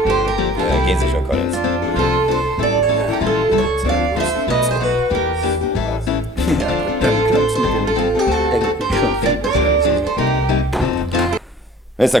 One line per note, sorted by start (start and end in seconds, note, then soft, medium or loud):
0.05 0.56 G1 medium
0.05 0.25 D3 medium
0.05 0.26 F3 medium
0.05 0.26 A#3 medium
0.05 0.26 D4 medium
0.05 0.23 G4 medium
0.05 0.26 G4 medium
0.10 0.25 C5 medium
0.24 0.54 G4 medium
0.24 0.55 A#4 medium
0.38 0.48 D3 medium
0.38 0.48 F3 medium
0.38 0.48 A#3 medium
0.38 0.49 D4 medium
0.38 0.48 G4 medium
0.56 0.68 A#3 soft
0.56 0.69 D4 soft
0.56 0.68 F4 medium
0.56 0.68 G4 soft
0.56 0.69 A4 medium
0.68 1.19 C2 medium
0.68 0.88 C3 medium
0.68 0.89 G3 medium
0.68 0.89 A#3 medium
0.68 0.89 E4 medium
0.68 0.99 E4 medium
0.68 0.89 G4 medium
0.68 1.00 G4 medium
1.00 1.11 C3 medium
1.00 1.11 G3 medium
1.00 1.11 A#3 medium
1.00 1.11 E4 medium
1.00 1.11 G4 medium
1.31 1.82 F2 medium
1.31 1.52 F3 medium
1.31 1.52 C4 medium
1.31 1.52 D4 medium
1.31 1.53 A4 medium
1.52 1.93 D4 medium
1.52 1.98 F4 medium
1.64 1.74 F3 medium
1.64 1.74 C4 medium
1.64 1.74 D4 medium
1.64 1.75 A4 medium
1.82 1.95 C4 soft
1.82 1.95 D4 soft
1.82 1.94 A4 medium
1.95 2.45 C2 medium
1.95 2.15 F3 medium
1.95 2.15 C4 medium
1.95 2.16 D4 medium
1.95 2.25 F4 medium
1.95 2.16 A4 medium
1.99 2.29 A4 medium
2.28 2.38 F3 medium
2.28 2.38 C4 medium
2.28 2.38 D4 medium
2.28 2.57 A4 medium
2.28 2.38 A4 medium
2.28 2.59 C5 medium
2.58 3.08 A1 medium
2.58 2.79 E3 medium
2.58 2.78 G3 medium
2.58 2.79 C#4 medium
2.58 2.79 E4 medium
2.58 2.80 A4 medium
2.58 2.79 A4 medium
2.63 2.82 D5 medium
2.80 3.10 A4 medium
2.80 3.11 C#5 medium
2.88 3.00 E3 medium
2.88 3.00 G3 medium
2.88 3.00 C#4 medium
2.88 3.00 E4 medium
2.88 3.00 A4 medium
3.08 3.20 C#4 soft
3.08 3.20 E4 soft
3.08 3.22 G4 medium
3.08 3.20 A4 medium
3.13 3.24 A#4 medium
3.20 3.48 A#1 medium
3.20 3.41 E3 medium
3.20 3.41 G3 medium
3.20 3.41 C#4 medium
3.20 3.41 E4 medium
3.20 3.51 F4 medium
3.20 3.42 A4 medium
3.27 3.54 A4 medium
3.51 3.79 C#2 medium
3.51 3.63 E3 medium
3.51 3.63 G3 medium
3.51 3.63 C#4 medium
3.51 3.64 E4 medium
3.51 3.64 A4 medium
3.56 3.84 A4 medium
3.56 3.88 C#5 medium
3.83 4.34 D2 medium
3.83 4.04 D3 medium
3.83 4.04 F3 medium
3.83 4.05 C4 medium
3.83 4.05 D4 medium
3.83 4.05 A4 medium
3.87 4.15 D5 medium
3.87 4.19 F5 medium
4.16 4.27 D3 medium
4.16 4.27 F3 medium
4.16 4.27 C4 medium
4.16 4.27 D4 medium
4.16 4.27 A4 medium
4.16 4.47 C5 medium
4.16 4.50 E5 medium
4.35 4.48 C4 soft
4.35 4.48 D4 medium
4.35 4.47 A4 soft
4.47 4.98 B1 medium
4.47 4.68 B2 medium
4.47 4.68 F#3 medium
4.47 4.68 A3 medium
4.47 4.68 D#4 medium
4.47 4.68 F#4 medium
4.47 4.67 B4 medium
4.47 4.69 D#5 medium
4.69 4.83 G#4 medium
4.69 4.83 C5 medium
4.80 4.91 B2 medium
4.80 4.91 F#3 medium
4.80 4.91 A3 medium
4.80 4.91 D#4 medium
4.80 4.91 F#4 medium
4.80 5.12 F#4 medium
4.80 5.13 B4 medium
5.10 5.62 E2 medium
5.10 5.30 E3 medium
5.10 5.31 A#3 medium
5.10 5.31 D4 medium
5.10 5.31 G4 medium
5.10 5.41 G4 medium
5.15 5.42 A#4 medium
5.43 5.53 E3 medium
5.43 5.54 A#3 medium
5.43 5.54 D4 medium
5.43 5.54 G4 medium
5.61 5.74 A#3 soft
5.61 5.74 D4 soft
5.61 5.73 G4 medium
5.75 6.25 A1 medium
5.75 5.95 E3 medium
5.75 5.95 G3 medium
5.75 5.95 C#4 medium
5.75 5.95 E4 medium
5.75 5.95 A4 medium
6.07 6.17 E3 medium
6.07 6.17 G3 medium
6.07 6.17 C#4 medium
6.07 6.17 E4 medium
6.07 6.18 A4 medium
6.37 6.88 D2 medium
6.37 6.57 D3 medium
6.37 6.58 F3 medium
6.37 6.58 C4 medium
6.37 6.57 D4 medium
6.37 6.58 A4 medium
6.58 6.99 D4 medium
6.58 7.04 F4 medium
6.68 6.80 D3 medium
6.68 6.80 F3 medium
6.68 6.80 C4 medium
6.68 6.80 D4 medium
6.68 6.80 A4 medium
6.88 7.00 C4 soft
6.88 7.00 D4 soft
6.88 7.00 A4 medium
7.00 7.51 A1 medium
7.00 7.21 D3 medium
7.00 7.21 F3 medium
7.00 7.21 C4 medium
7.00 7.21 D4 medium
7.00 7.31 F4 medium
7.00 7.21 A4 medium
7.00 7.32 A4 medium
7.32 7.43 D3 medium
7.32 7.43 F3 medium
7.32 7.43 C4 medium
7.32 7.43 D4 medium
7.32 7.44 A4 medium
7.32 7.51 A4 medium
7.32 7.52 C5 medium
7.54 7.83 A4 medium
7.54 7.83 C5 loud
7.63 8.15 A1 medium
7.63 7.83 D#3 medium
7.63 7.84 G3 medium
7.63 7.84 C4 medium
7.63 7.84 G4 medium
7.63 7.84 A4 medium
7.86 7.96 F4 medium
7.86 7.98 A4 medium
7.95 8.06 D#3 medium
7.95 8.06 G3 medium
7.95 8.07 C4 medium
7.95 8.19 C4 medium
7.95 8.19 F4 medium
7.95 8.07 G4 medium
7.95 8.07 A4 medium
8.15 8.27 C4 soft
8.15 8.31 D#4 medium
8.15 8.27 G4 soft
8.15 8.27 A4 medium
8.19 8.31 G4 medium
8.26 8.77 D2 medium
8.26 8.47 D3 medium
8.26 8.47 A3 medium
8.26 8.48 C4 medium
8.26 8.48 F#4 medium
8.26 8.60 F#4 medium
8.26 8.48 A4 medium
8.31 8.62 A4 medium
8.61 8.71 D3 medium
8.61 8.71 A3 medium
8.61 8.71 C4 medium
8.61 8.71 F#4 medium
8.61 8.70 F#4 medium
8.61 8.71 A4 medium
8.61 8.69 A4 medium
8.79 8.90 A4 medium
8.79 8.92 C5 medium
8.90 9.41 G1 medium
8.90 9.11 D3 medium
8.90 9.12 F3 medium
8.90 9.12 A#3 medium
8.90 9.12 D4 medium
8.90 9.20 G4 medium
8.90 9.12 G4 medium
8.90 9.21 A#4 medium
9.22 9.33 D3 medium
9.22 9.33 F3 medium
9.22 9.33 A#3 medium
9.22 9.33 D4 medium
9.22 9.33 G4 medium
9.22 9.31 A#4 medium
9.22 9.31 D5 medium
9.41 9.86 A#4 medium
9.41 9.93 D5 medium
9.54 10.05 D2 medium
9.54 9.74 D3 medium
9.54 9.74 F3 medium
9.54 9.74 A#3 medium
9.54 9.74 D4 medium
9.54 9.74 G4 medium
9.84 9.96 D3 medium
9.84 9.96 F3 medium
9.84 9.96 A#3 medium
9.84 9.96 D4 medium
9.84 9.96 G4 medium
9.84 10.00 G#4 medium
9.93 10.06 C5 medium
10.04 10.16 A4 medium
10.04 10.18 C5 medium
10.17 10.68 C2 medium
10.17 10.37 C3 medium
10.17 10.37 G3 medium
10.17 10.37 A#3 medium
10.17 10.38 D#4 medium
10.17 10.47 G4 medium
10.17 10.38 G4 medium
10.17 10.47 A#4 medium
10.49 10.59 C3 medium
10.49 10.60 G3 medium
10.49 10.60 A#3 medium
10.49 10.60 D#4 medium
10.49 10.60 G4 medium
10.80 11.31 F2 medium
10.80 11.00 F3 medium
10.80 11.01 C4 medium
10.80 11.01 D#4 medium
10.80 11.01 A4 medium
11.12 11.23 F3 medium
11.12 11.29 C4 medium
11.12 11.23 C4 medium
11.12 11.23 D#4 medium
11.12 11.33 F4 medium
11.12 11.23 A4 medium
11.30 11.38 F4 medium
11.30 11.38 A4 medium